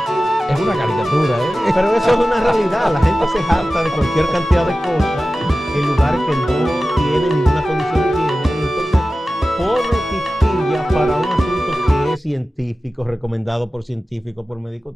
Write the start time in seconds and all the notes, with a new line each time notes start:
0.05 A2 D3 A3 F#4 A4 A5
0.15 D3 A3 F#4
0.24 A2 D3 A3 F#4
0.39 A2 D3 A3 F#4 F#5
0.55 A2 D3 A3 F#4 D5 D6
0.64 D3 A3 F#4
0.72 A2 D3 A3 F#4 B4 B5
0.89 A2 D3 A3 F#4 A5
1.02 A2 D3 A3 F#4 D5 E5 D6
1.13 D3 A3 F#4
1.22 A2 D3 A3 F#4 C#5
1.38 A2 D3 A3 F#4 B4 B5
1.50 A2 C#5
1.54 E3 C#4 E4 A4 A5
1.62 E3 C#4 E4
1.71 A2 E3 C#4 E4
1.86 A2 E3 C#4 E4
2.03 A2 E3 C#4 E4
2.12 E3 C#4 E4
2.22 A2 E3 C#4 E4
2.37 A2 E3 C#4 E4
2.52 A2 E3 C#4 E4
2.61 E3 C#4 E4
2.70 A2 E3 C#4 E4
2.87 A2 E3 C#4 E4
2.98 A2 A4 B4
3.03 E3 C#4 E4 A5, bodhran
3.19 E3 C#4 E4 B5
3.32 D#5
3.36 A2 E3 C#4 E4 C#5 C#6, bodhran
3.52 A2 E3 C#4 E4 E5 E6, bodhran
3.70 A2 E3 C#4 E4 D5 D6, bodhran
3.86 E3 C#4 E4 C#5 C#6, bodhran
3.97 D#5, bodhran
4.02 A2 E3 C#4 E4 C#5 C#6
4.20 E3 C#4 E4, bodhran
4.35 A2 E3 C#4 E4, bodhran
4.50 G2 D3 B3 E4 A4 A5, bodhran
4.68 D3 B3 E4 G4 G5
4.81 G2 F#4 F#5 G5, bodhran
4.85 D3 B3 E4
5.00 G2 D3 B3 E4 G4 G5, bodhran
5.18 G2 D3 B3 E4 A4 A5, bodhran
5.34 D3 B3 E4 B4 B5, bodhran
5.41 bodhran
5.49 G2 D3 B3 E4 D5 D6, bodhran
5.67 D3 B3 E4, bodhran
5.83 G2 D3 B3 E4, bodhran
5.98 B2 D3 B3 F#4 A4 A5, bodhran
6.16 D3 B3 F#4 B4 B5
6.28 B2 C#5 D#5 C#6
6.32 D3 B3 F#4, bodhran
6.44 F#5 E6
6.48 B2 D3 B3 F#4 E5, bodhran
6.65 B2 D3 B3 F#4 D5 D6, bodhran
6.81 D3 B3 F#4 C#6, bodhran
6.90 A4, bodhran
6.97 B2 D3 B3 F#4 B4 B5, bodhran
7.15 D3 B3 F#4, bodhran
7.29 B2 D3 B3 F#4, bodhran
7.46 A2 D3 A3 F#4 A4 A5, bodhran
7.60 F#4 G4 B4
7.65 D3 A3 G5
7.79 A2 D3 A3 F#4 F#5, bodhran
7.91 A4
7.95 A2 D3 A3 F#4 G4 G5, bodhran
8.13 A2 D3 A3 F#4 A4 A5, bodhran
8.28 D3 A3 F#4 B4 B5, bodhran
8.44 A2 D3 A3 F#4 D5 D6, bodhran
8.62 D3 A3 F#4, bodhran
8.77 A2 D3 A3 F#4
8.93 A2 E3 C#4 E4 A4 A5, bodhran
9.10 E3 C#4 E4 B4 B5
9.26 A2 E3 C#4 E4 C#5 C#6, bodhran
9.41 A2 E3 C#4 E4 E5 E6, bodhran
9.60 A2 E3 C#4 E4, bodhran
9.75 E3 C#4 E4 C#5 C#6, bodhran
9.84 D#5, bodhran
9.92 A2 E3 C#4 E4 C#5 C#6, bodhran
10.10 E3 C#4 E4, bodhran
10.25 A2 E3 C#4 E4, bodhran
10.41 B2 D3 B3 F#4 A4 A5, bodhran
10.55 F#4 A5
10.59 D3 B3 G4 G5
10.70 B2 F#4 A4
10.75 D3 B3 F#4 F#5, bodhran
10.85 G4 A4
10.90 B2 D3 B3 F#4 G5, bodhran
11.08 B2 D3 B3 F#4 A4 A5, bodhran
11.22 B3 F#4 B4 B5, bodhran
11.26 D3
11.31 bodhran
11.38 B2 D3 B3 F#4 D5 D6, bodhran
11.57 D3 B3 F#4, bodhran
11.72 B2 D3 B3 F#4, bodhran
11.83 A4 B4
11.88 A2 D3 A3 F#4 A5, bodhran
12.05 A3 F#4 B4 B5
12.09 D3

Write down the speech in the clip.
Es una caricatura, ¿eh? Pero eso es una realidad. La gente se harta de cualquier cantidad de cosas en lugares que no tienen ninguna condición de higiene y entonces pone quisquilla para un asunto que es científico, recomendado por científicos, por médicos.